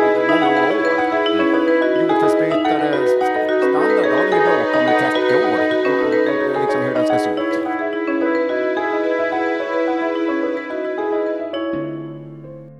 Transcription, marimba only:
0.02 0.19 D#4 medium
0.15 0.33 B4 medium
0.29 0.47 D#4 loud
0.43 0.61 G#4 medium
0.57 0.75 B4 medium
0.71 0.89 E4 medium
0.85 1.03 B4 loud
0.99 1.17 D#4 medium
1.12 1.30 G#4 medium
1.26 1.44 E4 loud
1.40 1.58 C#4 medium
1.54 1.72 D#4 medium
1.68 1.86 B4 loud
1.82 2.00 F#4 medium
1.96 2.14 E4 medium
2.09 2.28 G#4 loud
2.23 2.41 D#4 medium
2.37 2.55 B4 medium
2.52 2.69 D#4 loud
2.65 2.83 A4 medium
2.79 2.97 B4 medium
2.93 3.11 F#4 medium
3.06 3.25 B4 loud
3.21 3.39 D#4 medium
3.34 3.53 A4 medium
3.49 3.67 F#4 loud
3.62 3.80 C#4 medium
3.76 3.94 D#4 medium
3.90 4.08 B4 loud
4.04 4.22 G#4 medium
4.18 4.36 F#4 medium
4.32 4.50 A4 loud
4.46 4.64 D#4 medium
4.60 4.78 B4 medium
4.74 4.92 D#4 loud
4.88 5.05 A4 medium
5.02 5.19 B4 medium
5.15 5.33 F#4 loud
5.29 5.47 B4 loud
5.43 5.61 D#4 medium
5.57 5.75 A4 medium
5.71 5.89 F#4 loud
5.85 6.03 C#4 medium
5.99 6.17 D#4 medium
6.12 6.30 B4 loud
6.26 6.44 G#4 medium
6.40 6.58 F#4 medium
6.55 6.72 A4 medium
6.68 6.86 D#4 medium
6.82 7.00 B4 medium
6.96 7.14 D#4 loud
7.10 7.28 G#4 medium
7.24 7.42 B4 medium
7.37 7.55 E4 medium
7.51 7.69 B4 medium
7.65 7.83 D#4 medium
7.79 7.97 G#4 medium
7.93 8.11 E4 medium
8.07 8.25 C#4 medium
8.21 8.39 D#4 medium
8.35 8.53 B4 medium
8.49 8.67 F#4 medium
8.63 8.81 E4 medium
8.77 8.94 G#4 medium
8.90 9.08 D#4 medium
9.04 9.22 B4 medium
9.32 9.50 G#4 medium
9.46 9.64 B4 medium
9.60 9.78 E4 medium
9.73 9.91 B4 medium
9.88 10.06 D#4 medium
10.02 10.19 G#4 medium
10.16 10.33 E4 medium
10.29 10.47 C#4 medium
10.43 10.61 D#4 medium
10.57 10.75 B4 medium
10.71 10.89 F#4 medium
10.84 11.03 E4 medium
10.98 11.16 G#4 medium
11.12 11.30 D#4 medium
11.26 11.44 B4 medium
11.54 11.80 E4 medium

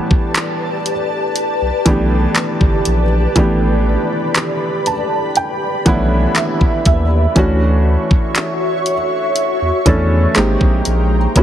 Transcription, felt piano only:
0.00 0.91 E3 medium
0.00 0.92 A3 medium
0.00 0.92 B3 medium
0.00 0.92 D4 medium
0.00 0.93 G4 medium
1.85 3.02 E3 medium
1.85 3.03 A3 medium
1.85 3.03 B3 medium
1.85 3.03 D4 medium
1.85 3.04 G4 medium
3.36 4.91 E3 medium
3.36 4.92 A3 medium
3.36 4.92 B3 medium
3.36 4.92 D4 medium
3.36 4.93 G4 medium
4.87 5.33 A5 medium
5.37 5.83 G5 medium
5.85 7.02 E3 medium
5.85 7.03 A3 medium
5.85 7.03 B3 medium
5.85 5.93 C#4 medium
5.85 7.04 E4 loud
5.85 6.33 F#5 medium
5.94 7.07 D4 medium
6.37 6.83 E5 medium
6.87 7.33 E5 medium
7.35 8.91 E3 medium
7.35 8.92 A3 medium
7.35 8.92 C#4 medium
7.35 8.92 D4 medium
7.35 8.93 F#4 medium
9.86 10.36 E3 medium
9.86 10.36 A3 medium
9.86 10.36 C#4 medium
9.86 10.37 D4 medium
9.86 10.37 A4 medium
10.35 11.16 G#3 medium
10.35 11.16 A#3 medium
10.35 11.16 C4 medium
10.35 11.17 D#4 medium
10.35 11.17 G4 medium
11.35 11.43 G3 medium
11.35 11.43 B3 medium
11.35 11.43 C#4 medium
11.35 11.43 E4 medium
11.35 11.43 F#4 medium

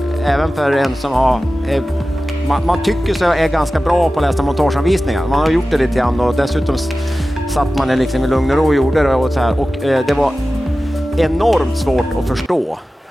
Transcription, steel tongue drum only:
0.00 0.13 D5 medium
0.15 0.27 A4 medium
0.27 0.84 D4 medium
0.84 1.29 D5 medium
1.30 1.42 A3 medium
1.42 1.52 D4 medium
1.71 1.87 D5 medium
1.88 2.00 G4 medium
2.00 2.10 D4 medium
2.29 2.73 D5 medium
2.75 3.02 E4 medium
3.03 3.15 G4 medium
3.16 3.44 D5 medium
3.45 3.74 D5 medium
3.90 4.01 F4 medium
4.02 4.17 A4 medium
4.19 4.31 G4 medium
4.31 4.46 D5 medium
4.47 4.55 D4 medium
4.60 4.75 D5 medium
4.76 4.88 A4 medium
4.88 5.45 D4 medium
5.46 5.90 D5 medium
5.91 6.03 A3 medium
6.03 6.14 D4 medium
6.32 6.48 D5 medium
6.49 6.61 G4 medium
6.62 6.72 D4 medium
6.91 7.35 D5 medium
7.36 7.64 F4 medium
7.65 7.77 G4 medium
7.77 8.04 D5 medium
8.06 8.35 D5 medium
8.51 8.63 F4 medium
8.63 8.79 A4 medium
8.80 8.92 G4 medium
8.92 9.09 A4 loud
9.10 9.17 D4 medium
9.21 9.37 D5 loud
9.38 9.50 A4 medium
9.50 10.07 D4 medium
10.08 10.52 D5 medium
10.53 10.65 A3 medium
10.66 10.76 D4 medium
10.94 11.10 D5 loud
11.11 11.23 G4 medium
11.23 11.33 D4 medium
11.52 11.96 D5 medium
11.98 12.25 E4 medium
12.27 12.38 G4 medium
12.39 12.46 D5 medium

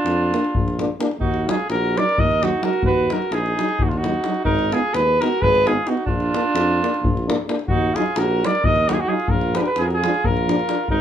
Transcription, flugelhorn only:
0.00 1.01 F4 medium
1.21 1.51 F#4 medium
1.49 1.70 G#4 medium
1.71 1.99 A#4 loud
1.98 2.21 D5 loud
2.19 2.45 D#5 loud
2.44 2.66 F#4 medium
2.65 2.84 A#4 medium
2.86 3.14 B4 medium
3.13 3.35 A#4 medium
3.33 3.84 G#4 loud
3.83 3.90 F#4 medium
3.89 3.98 F4 medium
3.97 4.45 F#4 medium
4.45 4.75 A#4 loud
4.73 4.96 G#4 medium
4.94 5.22 B4 loud
5.21 5.44 A#4 loud
5.42 5.68 B4 loud
5.67 5.90 G#4 medium
5.88 6.07 F#4 medium
6.07 7.44 F4 medium
7.68 7.97 F#4 medium
7.95 8.20 G#4 medium
8.18 8.47 A#4 medium
8.45 8.66 D5 loud
8.65 8.90 D#5 loud
8.89 8.95 F#4 medium
8.93 9.01 G#4 medium
9.00 9.10 F#4 loud
9.09 9.31 G#4 medium
9.29 9.57 A#4 medium
9.56 9.68 A#4 medium
9.56 9.61 B4 medium
9.66 9.80 B4 loud
9.78 9.86 G#4 medium
9.84 9.96 A#4 medium
9.94 10.27 G#4 loud
10.25 10.89 A#4 medium
10.90 11.00 A#4 medium

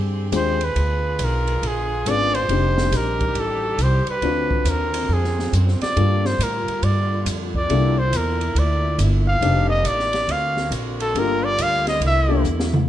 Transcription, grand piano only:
0.32 0.58 G#3 medium
0.32 0.58 C4 medium
0.32 0.58 D4 medium
0.32 0.58 F4 medium
0.32 0.58 G4 medium
2.07 2.32 B3 medium
2.07 2.32 C#4 medium
2.07 2.32 D4 medium
2.07 2.32 F4 medium
2.07 2.32 G#4 medium
2.50 3.70 C4 medium
2.50 3.71 D4 medium
2.50 3.70 D#4 medium
2.50 3.71 G4 soft
2.50 3.71 C5 medium
4.23 5.43 C4 medium
4.23 5.43 D4 medium
4.23 5.43 F4 medium
4.23 5.43 F#4 medium
4.23 5.43 D5 medium
5.96 6.21 A#3 medium
5.96 6.21 D4 medium
5.96 6.21 F4 medium
5.96 6.21 G4 medium
5.96 6.21 A4 medium
7.70 7.94 A#3 medium
7.70 7.95 D4 medium
7.70 7.95 E4 medium
7.70 7.95 G4 medium
7.70 7.95 A4 medium
9.42 9.67 C4 medium
9.42 9.67 D4 medium
9.42 9.67 D#4 medium
9.42 9.68 G4 medium
9.42 9.67 A4 medium
11.16 11.40 A#3 medium
11.16 11.41 D4 medium
11.16 11.41 F4 medium
11.16 11.41 G4 medium
11.16 11.41 A4 medium
12.29 12.43 A#3 medium
12.29 12.43 D4 medium
12.29 12.43 E4 medium
12.29 12.42 G4 medium
12.29 12.43 A4 medium

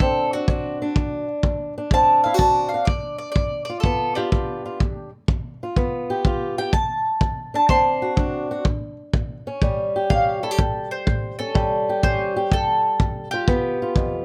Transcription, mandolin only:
0.00 0.31 A4 medium
0.33 1.26 F#4 medium
1.94 2.23 A5 loud
2.24 2.38 F5 medium
2.38 2.68 A5 medium
2.69 2.86 F5 medium
2.85 3.17 D5 medium
3.18 3.30 D5 medium
3.32 3.64 D5 medium
3.65 3.80 D5 medium
3.80 4.14 A4 medium
4.15 5.08 D4 medium
4.15 5.10 G4 medium
6.58 6.73 G5 medium
6.73 7.52 A5 medium
7.55 7.68 A5 medium
7.69 9.10 A5 medium
7.69 8.63 C6 medium
10.10 10.42 F5 medium
10.43 10.90 A4 medium
10.91 11.38 C5 medium
11.39 12.01 A4 medium
12.04 12.50 C5 medium
12.53 13.31 A4 medium
13.31 14.24 G4 medium

